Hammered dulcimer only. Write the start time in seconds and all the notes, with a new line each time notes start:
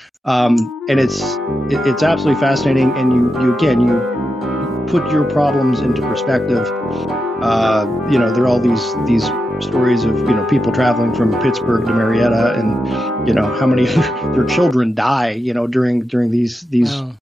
1.20 G3 B3 D4
1.73 G3 B3 F4
2.26 G3 B3 D4
2.79 G3 B3 D4
3.34 G#3 C4 F4
3.88 G#3 C4 F4
4.41 G3 C4 D#4
4.94 G3 C4 D#4
5.47 G3 B3 D4
6.01 G3 B3 D4
6.55 G3 B3 F4
7.08 G3 B3 D4
7.61 G#3 C4 F4
8.14 G#3 C4 F4
8.68 G3 B3 D4
9.21 G3 B3 D4
9.73 G3 B3 D4
10.26 G3 B3 D4
10.78 G3 B3 D4
11.31 G3 B3 D4
11.85 G#3 C4 F4
12.38 G#3 C4 F4
12.91 G3 C4 D#4
13.42 G3 C4 D#4
13.95 G3 B3 D4
14.47 G3 B3 D4